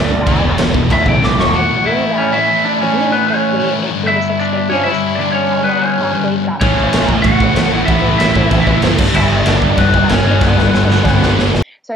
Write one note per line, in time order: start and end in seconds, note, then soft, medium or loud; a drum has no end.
0.00 0.28 D2 loud
0.00 0.10 B3 loud
0.00 0.11 D4 medium
0.00 0.58 D5 loud
0.11 0.25 G2 medium
0.11 0.25 D3 medium
0.26 0.41 E1 loud
0.26 0.42 E2 loud
0.26 0.42 B2 loud
0.26 0.73 E3 medium
0.26 0.42 E3 loud
0.26 0.73 G#3 medium
0.26 0.73 B3 loud
0.26 0.73 E4 loud
0.26 kick loud
0.26 crash medium
0.43 0.58 E1 loud
0.43 0.57 E2 medium
0.43 0.57 B2 medium
0.58 0.88 E1 medium
0.58 0.73 E2 medium
0.58 0.73 B2 medium
0.58 snare loud
0.58 crash medium
0.74 0.88 E2 medium
0.74 0.89 B2 medium
0.74 1.53 E3 medium
0.74 1.53 G#3 medium
0.74 1.53 B3 medium
0.74 1.52 E4 medium
0.74 kick loud
0.90 1.05 D2 medium
0.90 1.04 E2 medium
0.90 1.05 B2 medium
0.90 1.07 E5 loud
0.90 kick loud
0.90 crash medium
1.06 1.21 A1 medium
1.06 1.20 E2 medium
1.06 1.21 B2 medium
1.06 1.23 G5 medium
1.06 kick medium
1.21 1.37 B1 medium
1.21 1.36 E2 medium
1.21 1.36 B2 medium
1.21 1.39 D6 medium
1.21 snare medium
1.38 1.53 E1 loud
1.38 1.52 E2 medium
1.38 1.52 B2 medium
1.38 1.55 C#6 loud
1.38 snare loud
1.53 2.32 A2 loud
1.53 2.33 E3 loud
1.53 2.31 A3 loud
1.53 1.84 F#4 medium
1.53 1.87 F#5 medium
1.86 2.15 E4 medium
1.86 2.19 E5 loud
2.18 2.32 C#4 medium
2.18 2.32 C#5 medium
2.32 2.47 A2 medium
2.32 2.48 E3 medium
2.32 2.47 A3 medium
2.32 2.62 E4 medium
2.32 2.66 E5 loud
2.48 2.78 A2 medium
2.48 2.79 E3 medium
2.48 2.80 A3 medium
2.65 2.80 D4 medium
2.65 2.81 D5 medium
2.79 3.58 A2 loud
2.79 3.59 E3 loud
2.79 3.58 A3 loud
2.79 3.10 C#4 medium
2.79 3.12 C#5 medium
3.12 3.27 B3 medium
3.12 3.27 B4 medium
3.27 3.73 C#4 medium
3.27 3.72 C#5 medium
3.60 3.73 A2 medium
3.60 3.75 E3 medium
3.60 3.75 A3 medium
3.74 3.90 A2 medium
3.74 3.91 E3 medium
3.74 3.91 A3 medium
3.91 4.68 G2 loud
3.91 4.70 D3 medium
3.91 4.71 G3 medium
4.07 4.37 E4 medium
4.07 4.40 E5 loud
4.39 4.70 D4 medium
4.39 4.69 D5 loud
4.70 4.85 G2 medium
4.70 4.86 D3 medium
4.70 4.85 G3 medium
4.70 4.86 C#4 medium
4.70 4.87 C#5 loud
4.84 5.18 D3 medium
4.84 5.17 G3 loud
4.84 5.16 E4 medium
4.84 5.18 E5 loud
4.88 5.17 G2 medium
5.16 5.97 G2 medium
5.16 5.33 D4 medium
5.16 5.32 D5 medium
5.20 5.97 D3 loud
5.20 5.98 G3 medium
5.32 5.64 C#4 medium
5.32 5.64 C#5 medium
5.64 5.81 B3 medium
5.64 5.80 B4 medium
5.80 6.27 C#4 medium
5.80 6.25 C#5 medium
5.98 6.13 G2 medium
5.98 6.14 D3 medium
5.98 6.13 G3 medium
6.14 6.46 G2 medium
6.14 6.45 D3 medium
6.14 6.45 G3 loud
6.61 6.73 A1 loud
6.61 6.78 A2 medium
6.61 7.40 A2 loud
6.61 6.77 E3 medium
6.61 7.40 E3 loud
6.61 6.77 A3 loud
6.61 7.39 A3 loud
6.61 7.06 C#4 medium
6.61 6.76 C#4 loud
6.61 6.76 E4 loud
6.61 7.05 C#5 medium
6.61 kick loud
6.61 crash medium
6.77 6.89 A1 loud
6.77 6.92 A2 medium
6.77 6.92 E3 medium
6.77 6.93 A3 medium
6.77 6.93 C#4 medium
6.77 6.93 E4 loud
6.92 7.05 A1 medium
6.92 7.09 A2 loud
6.92 7.09 E3 loud
6.92 7.08 A3 medium
6.92 7.08 C#4 medium
6.92 7.07 E4 loud
6.92 snare loud
6.92 crash medium
7.09 7.20 A1 medium
7.09 7.23 A2 medium
7.09 7.24 E3 medium
7.09 7.24 A3 medium
7.09 7.25 C#4 loud
7.09 7.25 E4 loud
7.09 kick medium
7.22 7.48 A1 medium
7.22 7.40 A2 loud
7.22 7.40 E3 loud
7.22 7.40 A3 loud
7.22 7.40 C#4 loud
7.22 7.39 E4 loud
7.22 7.84 F#4 medium
7.22 7.85 F#5 loud
7.22 kick loud
7.22 crash medium
7.40 7.55 A2 medium
7.40 7.56 E3 medium
7.40 7.55 E3 medium
7.40 7.55 A3 loud
7.40 7.55 A3 medium
7.40 7.56 C#4 medium
7.40 7.56 E4 loud
7.40 kick medium
7.56 7.68 A1 medium
7.56 7.72 A2 loud
7.56 7.86 A2 medium
7.56 7.72 E3 loud
7.56 7.87 E3 medium
7.56 7.72 A3 loud
7.56 7.88 A3 medium
7.56 7.71 C#4 loud
7.56 7.71 E4 medium
7.56 snare loud
7.56 crash medium
7.72 7.84 A1 medium
7.72 7.87 A2 medium
7.72 7.87 E3 medium
7.72 7.87 A3 medium
7.72 7.88 C#4 loud
7.72 7.88 E4 loud
7.85 8.00 A1 loud
7.85 8.66 A2 medium
7.85 8.04 A2 loud
7.85 8.03 E3 medium
7.85 8.67 E3 loud
7.85 8.03 A3 loud
7.85 8.03 C#4 loud
7.85 8.18 E4 medium
7.85 8.17 E5 medium
7.85 kick loud
7.85 crash medium
7.89 8.66 A3 loud
7.89 8.02 E4 loud
8.03 8.16 A1 medium
8.03 8.18 A2 medium
8.03 8.19 E3 medium
8.03 8.19 A3 medium
8.03 8.19 C#4 medium
8.03 8.20 E4 medium
8.18 8.31 A1 medium
8.18 8.36 A2 loud
8.18 8.36 E3 loud
8.18 8.35 A3 medium
8.18 8.35 E4 medium
8.18 8.35 E4 loud
8.18 8.33 E5 loud
8.18 snare loud
8.18 crash medium
8.34 8.47 A1 loud
8.34 8.50 A2 medium
8.34 8.50 E3 medium
8.34 8.51 A3 medium
8.34 8.51 C#4 loud
8.34 8.51 E4 medium
8.34 8.80 E4 medium
8.34 8.79 E5 loud
8.34 kick medium
8.51 8.63 A1 loud
8.51 8.67 A2 loud
8.51 8.67 E3 loud
8.51 8.67 A3 loud
8.51 8.66 C#4 loud
8.51 8.66 E4 loud
8.51 kick loud
8.51 crash medium
8.67 8.79 A1 medium
8.67 8.81 A2 medium
8.67 8.81 E3 medium
8.67 8.82 E3 medium
8.67 8.82 A3 loud
8.67 8.81 A3 medium
8.67 8.82 C#4 loud
8.67 8.82 E4 loud
8.67 kick medium
8.82 8.95 F#1 medium
8.82 8.98 A2 loud
8.82 8.98 A2 medium
8.82 8.98 E3 loud
8.82 8.98 E3 medium
8.82 8.98 A3 loud
8.82 8.99 A3 medium
8.82 8.98 C#4 loud
8.82 8.98 E4 loud
8.82 snare loud
8.82 crash medium
8.98 9.11 G1 medium
8.98 9.15 G2 loud
8.98 9.76 G2 medium
8.98 9.14 D3 loud
8.98 9.77 D3 loud
8.98 9.15 G3 loud
8.98 9.78 G3 loud
8.98 9.14 B3 loud
8.98 9.14 D4 loud
8.98 kick loud
8.98 crash loud
9.14 9.27 G1 loud
9.14 9.30 G2 medium
9.14 9.30 D3 loud
9.14 9.31 G3 loud
9.14 9.31 B3 medium
9.14 9.31 D4 loud
9.14 9.44 E4 medium
9.14 9.45 E5 loud
9.14 crash medium
9.30 9.42 G1 loud
9.30 9.47 G2 medium
9.30 9.46 D3 medium
9.30 9.46 G3 loud
9.30 9.46 B3 medium
9.30 9.45 D4 medium
9.46 9.59 G1 loud
9.46 9.61 G2 medium
9.46 9.61 D3 medium
9.46 9.62 G3 medium
9.46 9.62 B3 loud
9.46 9.62 D4 loud
9.46 9.77 D4 medium
9.46 9.77 D5 loud
9.46 snare loud
9.46 crash medium
9.61 9.74 G1 medium
9.61 9.78 G2 medium
9.61 9.77 D3 medium
9.61 9.77 G3 loud
9.61 9.76 B3 loud
9.61 9.76 D4 medium
9.61 kick loud
9.77 10.01 G1 loud
9.77 9.93 G2 medium
9.77 9.92 G2 medium
9.77 9.93 D3 loud
9.77 9.93 D3 medium
9.77 9.93 G3 loud
9.77 9.91 G3 medium
9.77 9.93 B3 loud
9.77 10.08 B3 medium
9.77 9.94 D4 loud
9.77 10.10 B4 medium
9.77 kick loud
9.77 crash medium
9.93 10.10 G2 medium
9.93 10.24 G2 medium
9.93 10.09 D3 loud
9.93 10.25 D3 medium
9.93 10.24 G3 loud
9.93 10.09 G3 medium
9.93 10.09 B3 loud
9.93 10.08 D4 loud
9.93 kick medium
10.09 10.22 G1 loud
10.09 10.24 G2 loud
10.09 10.25 D3 loud
10.09 10.25 G3 loud
10.09 10.25 B3 medium
10.09 10.25 C#4 medium
10.09 10.26 D4 loud
10.09 10.24 C#5 medium
10.09 snare loud
10.09 crash medium
10.25 10.37 G1 medium
10.25 11.03 G2 medium
10.25 10.42 G2 loud
10.25 10.41 D3 loud
10.25 11.04 D3 loud
10.25 10.41 G3 loud
10.25 11.05 G3 loud
10.25 10.41 B3 loud
10.25 10.41 C#4 medium
10.25 10.40 D4 loud
10.25 10.41 C#5 medium
10.41 10.53 G1 loud
10.41 10.57 G2 medium
10.41 10.57 D3 medium
10.41 10.58 G3 medium
10.41 10.58 B3 loud
10.41 11.33 B3 medium
10.41 10.58 D4 loud
10.41 11.37 B4 medium
10.41 kick loud
10.41 snare medium
10.58 10.69 G1 loud
10.58 10.74 G2 medium
10.58 10.74 D3 medium
10.58 10.73 G3 loud
10.58 10.73 B3 medium
10.58 10.72 D4 loud
10.58 snare medium
10.74 10.85 G1 medium
10.74 10.89 G2 medium
10.74 10.89 D3 medium
10.74 10.89 G3 medium
10.74 10.90 B3 loud
10.74 10.90 D4 loud
10.74 snare medium
10.89 11.01 G1 loud
10.89 11.06 G2 medium
10.89 11.06 D3 loud
10.89 11.06 G3 medium
10.89 11.05 B3 medium
10.89 11.05 D4 loud
10.89 snare medium
11.05 11.17 G1 loud
11.05 11.20 G2 medium
11.05 11.20 D3 medium
11.05 11.21 D3 loud
11.05 11.21 G3 loud
11.05 11.19 G3 medium
11.05 11.21 B3 loud
11.05 11.22 D4 loud
11.05 kick loud
11.05 snare medium
11.20 11.33 G1 loud
11.20 11.37 G2 medium
11.20 11.53 G2 medium
11.20 11.52 D3 medium
11.20 11.37 D3 medium
11.20 11.52 G3 medium
11.20 11.37 G3 medium
11.20 11.36 B3 medium
11.20 11.36 D4 medium
11.20 snare medium
11.37 11.49 G1 medium
11.37 11.51 G2 medium
11.37 11.52 D3 medium
11.37 11.52 G3 medium
11.37 11.52 B3 loud
11.37 11.52 D4 loud
11.37 snare loud
11.52 11.62 G1 medium
11.52 11.62 G2 loud
11.52 11.62 D3 loud
11.52 11.62 G3 medium
11.52 11.62 B3 loud
11.52 11.62 D4 loud
11.52 snare loud